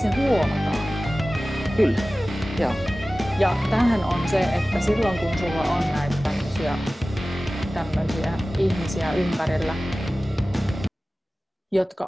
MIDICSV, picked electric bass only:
0, 0, Header, 1, 3, 480
1, 0, Start_track
1, 0, Tempo, 612245
1, 1058, Time_signature, 4, 2, 24, 8
1, 8526, End_track
2, 0, Start_track
2, 0, Title_t, "Picked electric bass"
2, 0, Program_c, 0, 34
2, 95, Note_on_c, 0, 31, 111
2, 300, Note_off_c, 0, 31, 0
2, 332, Note_on_c, 0, 31, 101
2, 539, Note_off_c, 0, 31, 0
2, 586, Note_on_c, 0, 32, 84
2, 786, Note_off_c, 0, 32, 0
2, 826, Note_on_c, 0, 34, 89
2, 1027, Note_off_c, 0, 34, 0
2, 1057, Note_on_c, 0, 24, 114
2, 1262, Note_off_c, 0, 24, 0
2, 1298, Note_on_c, 0, 24, 98
2, 1502, Note_off_c, 0, 24, 0
2, 1548, Note_on_c, 0, 24, 91
2, 1748, Note_off_c, 0, 24, 0
2, 1787, Note_on_c, 0, 24, 88
2, 1988, Note_off_c, 0, 24, 0
2, 2020, Note_on_c, 0, 29, 106
2, 2224, Note_off_c, 0, 29, 0
2, 2263, Note_on_c, 0, 24, 89
2, 2465, Note_off_c, 0, 24, 0
2, 2503, Note_on_c, 0, 24, 89
2, 2705, Note_off_c, 0, 24, 0
2, 2754, Note_on_c, 0, 24, 98
2, 2952, Note_off_c, 0, 24, 0
2, 2986, Note_on_c, 0, 24, 104
2, 3187, Note_off_c, 0, 24, 0
2, 3223, Note_on_c, 0, 24, 89
2, 3426, Note_off_c, 0, 24, 0
2, 3467, Note_on_c, 0, 24, 92
2, 3668, Note_off_c, 0, 24, 0
2, 3708, Note_on_c, 0, 36, 91
2, 3909, Note_off_c, 0, 36, 0
2, 3942, Note_on_c, 0, 24, 108
2, 4145, Note_off_c, 0, 24, 0
2, 4182, Note_on_c, 0, 29, 96
2, 4385, Note_off_c, 0, 29, 0
2, 4419, Note_on_c, 0, 30, 97
2, 4623, Note_off_c, 0, 30, 0
2, 4651, Note_on_c, 0, 30, 86
2, 4858, Note_off_c, 0, 30, 0
2, 4903, Note_on_c, 0, 24, 108
2, 5013, Note_off_c, 0, 24, 0
2, 5020, Note_on_c, 0, 24, 80
2, 5131, Note_off_c, 0, 24, 0
2, 5140, Note_on_c, 0, 25, 96
2, 5363, Note_off_c, 0, 25, 0
2, 5502, Note_on_c, 0, 24, 81
2, 5612, Note_off_c, 0, 24, 0
2, 5621, Note_on_c, 0, 29, 84
2, 5843, Note_off_c, 0, 29, 0
2, 5856, Note_on_c, 0, 24, 97
2, 5969, Note_off_c, 0, 24, 0
2, 5981, Note_on_c, 0, 24, 80
2, 6203, Note_off_c, 0, 24, 0
2, 6224, Note_on_c, 0, 24, 84
2, 6333, Note_off_c, 0, 24, 0
2, 6341, Note_on_c, 0, 24, 81
2, 6451, Note_off_c, 0, 24, 0
2, 6457, Note_on_c, 0, 24, 92
2, 6569, Note_off_c, 0, 24, 0
2, 6581, Note_on_c, 0, 24, 73
2, 6691, Note_off_c, 0, 24, 0
2, 6701, Note_on_c, 0, 24, 72
2, 6812, Note_off_c, 0, 24, 0
2, 6820, Note_on_c, 0, 24, 111
2, 6931, Note_off_c, 0, 24, 0
2, 6940, Note_on_c, 0, 24, 81
2, 7051, Note_off_c, 0, 24, 0
2, 7059, Note_on_c, 0, 25, 100
2, 7282, Note_off_c, 0, 25, 0
2, 7424, Note_on_c, 0, 24, 89
2, 7533, Note_off_c, 0, 24, 0
2, 7542, Note_on_c, 0, 29, 95
2, 7764, Note_off_c, 0, 29, 0
2, 7779, Note_on_c, 0, 24, 101
2, 7891, Note_off_c, 0, 24, 0
2, 7900, Note_on_c, 0, 24, 84
2, 8123, Note_off_c, 0, 24, 0
2, 8145, Note_on_c, 0, 24, 85
2, 8254, Note_off_c, 0, 24, 0
2, 8258, Note_on_c, 0, 24, 94
2, 8370, Note_off_c, 0, 24, 0
2, 8382, Note_on_c, 0, 24, 90
2, 8493, Note_off_c, 0, 24, 0
2, 8498, Note_on_c, 0, 24, 83
2, 8526, Note_off_c, 0, 24, 0
2, 8526, End_track
3, 0, Start_track
3, 0, Title_t, "Muted picked electric bass strokes"
3, 5381, Note_on_c, 9, 29, 40
3, 5460, Note_off_c, 9, 29, 0
3, 7311, Note_on_c, 9, 29, 39
3, 7389, Note_off_c, 9, 29, 0
3, 8526, End_track
0, 0, End_of_file